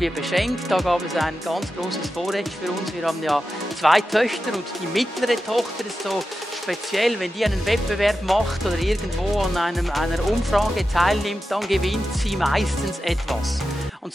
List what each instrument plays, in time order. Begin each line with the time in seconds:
Already playing: supersaw synth E3 B3 C#4 G#4 B4, analog synth pad E3 C#4 B4
0.17 supersaw synth E3 B3 C#4 G#4 C#5, closed hi-hat
0.27 closed hi-hat
0.37 kick, closed hi-hat
0.48 closed hi-hat
0.58 closed hi-hat
0.62 closed hi-hat
0.65 supersaw synth E3 B3 C#4 G#4 A#4, closed hi-hat
0.79 analog synth pad G#3 F#4, supersaw synth D#4 G#4, kick, snare, closed hi-hat, riser
1.00 closed hi-hat
1.10 supersaw synth F#3 B3 D#4 G#4 C#5, closed hi-hat
1.21 kick, snare, closed hi-hat
1.42 open hi-hat
1.62 supersaw synth F#3 B3 D#4 G#4 B4, kick, snare, closed hi-hat
1.83 closed hi-hat
1.94 supersaw synth F#3 B3 D#4 G#4 C#5, closed hi-hat
2.04 kick, snare, closed hi-hat
2.15 closed hi-hat
2.25 closed hi-hat
2.28 closed hi-hat
2.32 closed hi-hat
2.46 supersaw synth F#3 B3 D#4 G#4 B4, kick, snare, closed hi-hat
2.67 closed hi-hat
2.77 supersaw synth F#3 B3 D#4 G#4 C#5, closed hi-hat
2.87 kick, snare, closed hi-hat
3.08 open hi-hat
3.29 supersaw synth F#3 B3 D#4 G#4 B4, kick, snare, closed hi-hat
3.50 closed hi-hat
3.60 supersaw synth F#3 B3 D#4 G#4 C#5, closed hi-hat
3.71 kick, snare, closed hi-hat
3.81 closed hi-hat
3.92 closed hi-hat
3.95 closed hi-hat
3.99 closed hi-hat
4.12 analog synth pad F#3 E4 A#4, supersaw synth F#3 A#3 D#4 G#4 A#4, kick, snare, closed hi-hat
4.33 snare, closed hi-hat
4.44 supersaw synth F#3 A#3 D#4 G#4 C#5, closed hi-hat
4.54 supersaw synth F#3 A#3 D#4 G#4 A#4, kick, snare, closed hi-hat
4.75 snare, open hi-hat
4.86 supersaw synth F#3 A#3 D#4 G#4 C#5
4.96 supersaw synth F#3 A#3 D#4 G#4 A#4, kick, snare, closed hi-hat
5.17 snare, closed hi-hat
5.27 supersaw synth F#3 A#3 D#4 G#4 C#5, closed hi-hat
5.37 supersaw synth F#3 A#3 D#4 G#4 A#4, kick, snare, closed hi-hat
5.48 closed hi-hat
5.58 snare, closed hi-hat
5.62 closed hi-hat
5.65 supersaw synth F#3 A#3 D#4 G#4 C#5, closed hi-hat
5.79 supersaw synth F#3 A#3 D#4 G#4 A#4, kick, snare, closed hi-hat
5.90 snare
6.00 supersaw synth F#3 A#3 D#4 G#4 A#4, snare, closed hi-hat
6.11 snare, closed hi-hat
6.21 supersaw synth F#3 A#3 D#4 G#4 A#4, kick, snare, closed hi-hat
6.32 snare
6.42 supersaw synth F#3 A#3 D#4 G#4 A#4, snare, open hi-hat
6.52 snare
6.63 supersaw synth F#3 A#3 D#4 G#4 A#4, kick, snare, closed hi-hat
6.73 snare
6.83 supersaw synth F#3 A#3 D#4 G#4 A#4, snare, closed hi-hat
6.94 snare, closed hi-hat
7.46 analog synth bass E1, supersaw synth E3 B3 D#4 G#4 B4, digital synth lead B4, kick, closed hi-hat, crash, sub drop
7.67 closed hi-hat
7.77 analog synth bass E1, supersaw synth E3 B3 D#4 G#4 C#5, digital synth lead C#5, closed hi-hat
7.88 closed hi-hat
8.08 open hi-hat
8.29 clap, closed hi-hat
8.40 analog synth bass E1, supersaw synth E3 B3 D#4 G#4 C#5, digital synth lead C#5
8.50 closed hi-hat
8.60 analog synth bass E1, supersaw synth E3 B3 D#4 G#4 B4, digital synth lead B4, closed hi-hat
8.71 closed hi-hat
8.81 analog synth bass E1, supersaw synth B3 D#4 G#4 B4, kick, closed hi-hat
8.92 closed hi-hat
8.95 closed hi-hat
8.99 closed hi-hat
9.13 closed hi-hat
9.33 closed hi-hat
9.44 analog synth bass E1, supersaw synth E3 B3 D#4 G#4 C#5, digital synth lead C#5, closed hi-hat
9.54 closed hi-hat
9.75 kick, open hi-hat
9.85 clap
9.96 analog synth bass E1, supersaw synth E3 B3 D#4 G#4 B4, digital synth lead B4, clap, closed hi-hat
10.16 analog synth bass E1, supersaw synth E3 B3 D#4 G#4 C#5, digital synth lead C#5, closed hi-hat
10.27 clap, closed hi-hat
10.38 closed hi-hat
10.48 closed hi-hat
10.58 closed hi-hat
10.62 closed hi-hat
10.65 analog synth bass E2, supersaw synth E3 B3 D#4 G#4 B4, digital synth lead B4, closed hi-hat
10.79 analog synth bass C#2, supersaw synth B3 C#4 B4, kick, closed hi-hat
11.00 closed hi-hat
11.10 analog synth bass C#2, supersaw synth E3 B3 C#4 G#4 C#5, digital synth lead C#5, closed hi-hat
11.21 closed hi-hat
11.42 open hi-hat
11.63 clap, closed hi-hat
11.73 analog synth bass C#2, supersaw synth E3 B3 C#4 G#4 C#5, digital synth lead C#5
11.83 closed hi-hat
11.94 analog synth bass C#2, supersaw synth E3 B3 C#4 G#4 B4, digital synth lead B4, closed hi-hat
12.04 closed hi-hat
12.15 analog synth bass C#2, supersaw synth E3 B3 C#4 G#4 B4, digital synth lead B4, kick, closed hi-hat
12.25 closed hi-hat
12.29 closed hi-hat
12.32 closed hi-hat
12.46 closed hi-hat
12.67 closed hi-hat
12.77 analog synth bass C#2, supersaw synth E3 B3 C#4 G#4 C#5, digital synth lead C#5, closed hi-hat
12.87 closed hi-hat
13.08 kick, open hi-hat
13.19 clap
13.29 analog synth bass C#2, supersaw synth E3 B3 C#4 G#4 B4, digital synth lead B4, clap, closed hi-hat
13.50 closed hi-hat
13.60 analog synth bass C#2, supersaw synth E3 B3 C#4 G#4 A#4, digital synth lead A#4, clap, closed hi-hat
13.71 closed hi-hat
13.81 closed hi-hat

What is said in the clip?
wir beschenkt, da gab es ein ganz großes Vorrecht für uns. Wir haben ja zwei Töchter und die mittlere Tochter ist so speziell, wenn die einen Wettbewerb macht oder irgendwo an einem, einer Umfrage teilnimmt, dann gewinnt sie meistens etwas. Und